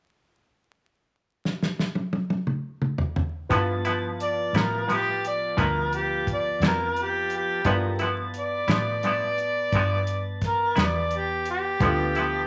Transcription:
1.45 snare medium
1.62 snare medium
1.79 snare medium
1.95 high tom medium
2.13 high tom medium
2.30 high tom medium
2.47 mid tom medium
2.82 mid tom medium
2.98 floor tom medium
3.16 floor tom medium
3.49 4.51 G2 medium
3.49 3.71 G2 medium
3.49 7.62 F3 medium
3.49 3.71 F3 medium
3.49 7.61 B3 soft
3.49 7.62 B3 medium
3.49 3.72 B3 medium
3.49 7.62 E4 soft
3.49 3.72 E4 medium
3.49 7.62 F4 soft
3.49 7.62 A5 medium
3.49 kick medium
3.49 closed hi-hat medium
3.85 4.07 F3 soft
3.85 4.07 B3 soft
3.85 4.06 E4 medium
3.85 closed hi-hat medium
4.20 4.55 D5 medium
4.20 closed hi-hat medium
4.53 5.54 A2 medium
4.53 4.76 B3 soft
4.53 4.75 E4 soft
4.53 4.89 A#4 medium
4.53 snare medium
4.53 closed hi-hat medium
4.58 4.77 F3 soft
4.87 5.09 G2 soft
4.87 5.10 F3 medium
4.87 5.10 B3 medium
4.87 closed hi-hat medium
4.92 5.11 E4 soft
4.92 5.24 G4 medium
5.24 5.59 D5 medium
5.24 closed hi-hat medium
5.57 6.59 D2 medium
5.57 5.78 G2 medium
5.57 5.79 F3 medium
5.57 5.79 B3 medium
5.57 5.79 E4 medium
5.57 5.92 A#4 medium
5.57 kick medium
5.57 closed hi-hat medium
5.93 6.27 G4 medium
5.93 closed hi-hat medium
6.27 kick medium
6.27 closed hi-hat medium
6.33 6.64 D5 medium
6.60 7.62 F2 medium
6.60 6.83 E4 soft
6.60 snare medium
6.60 closed hi-hat medium
6.64 6.84 F3 soft
6.64 6.84 B3 soft
6.64 7.04 A#4 medium
6.96 closed hi-hat soft
7.02 7.33 G4 medium
7.30 closed hi-hat medium
7.37 7.68 G4 medium
7.65 7.86 G2 medium
7.65 8.66 G2 medium
7.65 7.87 F3 medium
7.65 11.77 B3 soft
7.65 7.87 B3 medium
7.65 8.00 B3 medium
7.65 11.77 E4 soft
7.65 7.87 E4 medium
7.65 11.78 F4 soft
7.65 8.01 G4 soft
7.65 8.01 A4 medium
7.65 8.01 A#4 soft
7.65 11.78 D5 soft
7.65 kick medium
7.65 closed hi-hat medium
7.99 8.22 F3 soft
7.99 8.22 B3 soft
7.99 11.78 B3 medium
7.99 8.21 E4 medium
7.99 11.78 A5 medium
7.99 closed hi-hat soft
8.34 closed hi-hat medium
8.39 10.41 D5 medium
8.68 9.69 A2 medium
8.68 8.91 F3 soft
8.68 8.90 B3 soft
8.68 8.90 E4 soft
8.68 snare medium
8.68 closed hi-hat medium
9.03 9.25 G2 medium
9.03 9.25 F3 medium
9.03 9.26 B3 medium
9.03 closed hi-hat medium
9.07 9.26 E4 medium
9.38 closed hi-hat soft
9.72 10.74 G2 medium
9.72 9.95 G2 medium
9.72 9.95 F3 medium
9.72 9.96 B3 medium
9.72 9.96 E4 medium
9.72 kick medium
9.72 closed hi-hat medium
10.07 closed hi-hat medium
10.41 kick medium
10.41 snare soft
10.41 closed hi-hat medium
10.47 10.85 A#4 medium
10.76 11.78 E2 medium
10.76 10.99 F3 soft
10.76 10.98 B3 soft
10.76 10.97 E4 soft
10.76 snare loud
10.76 closed hi-hat medium
10.83 11.18 D5 medium
11.11 closed hi-hat medium
11.17 11.48 G4 medium
11.45 closed hi-hat medium
11.50 12.46 G4 medium
11.80 12.46 D2 medium
11.80 12.02 G2 medium
11.80 12.02 F3 medium
11.80 12.15 B3 medium
11.80 12.46 B3 soft
11.80 12.03 B3 medium
11.80 12.46 D4 soft
11.80 12.03 E4 medium
11.80 12.15 F4 medium
11.80 12.46 F4 soft
11.80 12.16 G4 medium
11.80 12.14 A4 soft
11.80 12.46 A4 medium
11.80 kick medium
11.80 closed hi-hat medium
12.15 12.46 B3 medium
12.15 12.38 B3 soft
12.15 12.37 E4 soft
12.15 12.46 A4 medium
12.15 closed hi-hat soft
12.19 12.38 F3 soft

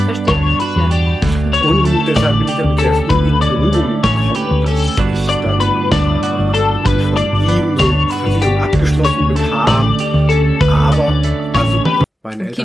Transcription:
0.00 1.19 G2 medium
0.00 1.19 B3 medium
0.00 0.31 D4 medium
0.00 0.28 D5 medium
0.28 0.52 D2 medium
0.28 0.91 D4 medium
0.28 0.59 C#5 medium
0.28 kick medium
0.28 snare loud
0.28 closed hi-hat medium
0.59 2.48 F#4 medium
0.59 0.90 B4 medium
0.59 closed hi-hat medium
0.76 1.12 E2 loud
0.90 1.55 D4 medium
0.90 1.22 G4 medium
0.90 closed hi-hat medium
1.22 3.09 D2 medium
1.22 1.58 D2 loud
1.22 kick medium
1.22 closed hi-hat medium
1.53 2.52 C#4 medium
1.53 1.84 C#5 medium
1.53 closed hi-hat medium
1.69 1.93 D2 medium
1.84 3.07 A3 medium
1.84 2.16 A4 medium
1.84 closed hi-hat medium
2.16 2.40 A1 medium
2.16 2.79 D5 medium
2.16 kick medium
2.16 snare loud
2.16 closed hi-hat medium
2.47 3.07 G4 medium
2.47 closed hi-hat medium
2.64 3.00 D2 loud
2.78 3.07 C#4 medium
2.78 3.10 A4 medium
2.78 closed hi-hat medium
3.09 4.97 D2 medium
3.09 3.46 D2 medium
3.09 3.41 B4 medium
3.09 kick loud
3.09 closed hi-hat medium
3.41 4.04 C#4 medium
3.41 4.03 D5 medium
3.41 closed hi-hat medium
3.57 3.81 D2 medium
3.73 4.95 A3 medium
3.73 closed hi-hat medium
4.04 4.28 A1 medium
4.04 4.66 C#4 medium
4.04 4.35 C#5 medium
4.04 kick medium
4.04 snare loud
4.04 closed hi-hat medium
4.35 4.94 G4 medium
4.35 4.66 B4 medium
4.35 closed hi-hat medium
4.51 4.87 D2 loud
4.66 4.95 C#4 medium
4.66 4.98 A4 medium
4.66 closed hi-hat medium
4.97 5.34 G1 loud
4.97 6.82 G2 medium
4.97 8.73 D3 medium
4.97 5.60 B3 medium
4.97 5.30 D4 medium
4.97 6.23 F#4 medium
4.97 kick loud
4.97 closed hi-hat medium
5.29 5.92 D4 medium
5.29 5.60 D5 medium
5.29 closed hi-hat medium
5.44 5.68 G1 medium
5.60 6.82 B3 medium
5.60 5.91 B4 medium
5.60 closed hi-hat medium
5.91 6.16 D2 medium
5.91 6.53 D4 medium
5.91 6.53 D5 medium
5.91 kick medium
5.91 snare loud
5.91 closed hi-hat medium
6.23 6.87 F#4 medium
6.23 closed hi-hat medium
6.38 6.74 G1 loud
6.54 7.17 D4 medium
6.54 6.85 A4 medium
6.54 closed hi-hat medium
6.84 7.22 G1 loud
6.84 8.69 G2 medium
6.84 7.16 B4 medium
6.84 kick medium
6.84 closed hi-hat medium
7.16 7.80 D4 medium
7.16 7.79 D5 medium
7.16 closed hi-hat medium
7.33 7.57 G1 medium
7.48 8.69 B3 medium
7.48 closed hi-hat medium
7.79 8.03 D2 medium
7.79 8.43 D4 medium
7.79 8.10 C#5 medium
7.79 kick medium
7.79 snare loud
7.79 closed hi-hat medium
8.10 10.00 F#4 medium
8.10 8.42 B4 medium
8.10 closed hi-hat medium
8.26 8.62 G1 loud
8.42 9.06 D4 medium
8.42 8.73 G4 medium
8.42 closed hi-hat medium
8.73 9.09 D2 loud
8.73 10.60 D2 medium
8.73 kick loud
8.73 closed hi-hat medium
9.04 10.03 C#4 medium
9.04 9.35 C#5 medium
9.04 closed hi-hat medium
9.20 9.44 D2 medium
9.35 11.24 A3 medium
9.35 9.67 A4 medium
9.35 closed hi-hat medium
9.67 9.91 A1 medium
9.67 10.30 D5 medium
9.67 kick medium
9.67 snare loud
9.67 closed hi-hat medium
9.99 10.58 G4 medium
9.99 closed hi-hat medium
10.14 10.50 D2 loud
10.29 10.58 C#4 medium
10.29 10.61 A4 medium
10.29 closed hi-hat medium
10.61 12.04 D2 medium
10.61 10.97 D2 loud
10.61 10.92 B4 medium
10.61 kick loud
10.61 closed hi-hat medium
10.92 11.53 C#4 medium
10.92 11.54 D5 medium
10.92 closed hi-hat medium
11.08 11.32 D2 medium
11.23 12.04 A3 medium
11.23 closed hi-hat medium
11.54 11.78 A1 medium
11.54 12.04 C#4 medium
11.54 11.85 C#5 medium
11.54 kick medium
11.54 snare medium
11.85 12.04 G4 medium
11.85 12.04 B4 medium
11.85 high tom medium
12.01 mid tom medium

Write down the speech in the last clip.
Verständlich, ja. Und deshalb bin ich damit sehr früh in Berührung gekommen, dass ich dann äh, irgendwie von ihm so Versicherung abgeschlossen bekam. Aber, also meine Im Eltern.